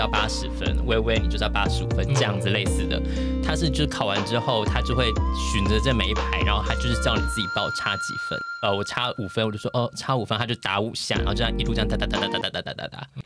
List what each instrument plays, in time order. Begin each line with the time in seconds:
Already playing: 808-style bass A#1, synth keys A#3 C4 D4 A#4, nylon-string guitar A#3 D4 F4, flute A#5
0.16 nylon-string guitar D4 C5, clap, closed hi-hat
0.66 808-style bass A#1, kick, closed hi-hat
0.92 cross-stick
1.16 808-style bass A#1, nylon-string guitar D4, kick, closed hi-hat
1.66 808-style bass A#2, nylon-string guitar D4, synth keys A#4, synth pluck G5, kick, closed hi-hat
1.78 closed hi-hat
1.91 synth keys D5, kick, closed hi-hat
2.03 closed hi-hat
2.16 nylon-string guitar A4, synth keys C5, clap, closed hi-hat
2.41 synth keys A#4
2.64 808-style bass C2, synth keys E3 C4 D4, nylon-string guitar C4, kick, open hi-hat
2.69 synth keys A#4
3.16 nylon-string guitar C4, closed hi-hat
3.66 closed hi-hat
4.16 nylon-string guitar E4 A#4 D5, flute A#5, clap, closed hi-hat
4.66 808-style bass C2, flute D6, kick, closed hi-hat
4.92 cross-stick
5.16 808-style bass C2, nylon-string guitar E4, flute C6, kick, closed hi-hat
5.66 808-style bass C2, nylon-string guitar E4, kick, closed hi-hat
5.79 closed hi-hat
5.91 closed hi-hat
6.04 closed hi-hat
6.11 flute D6
6.16 nylon-string guitar A#4, flute C6, clap, closed hi-hat
6.41 808-style bass C2, kick
6.66 nylon-string guitar C5, flute F6, open hi-hat
6.91 nylon-string guitar D5
7.16 synth pluck A#5, kick, snare
11.14 808-style bass G1, synth keys G3 A#3 D4 F4, nylon-string guitar G3, kick, closed hi-hat
11.18 synth keys A#4
11.66 closed hi-hat
12.16 nylon-string guitar F4 A#4 D5, flute A#5, clap, closed hi-hat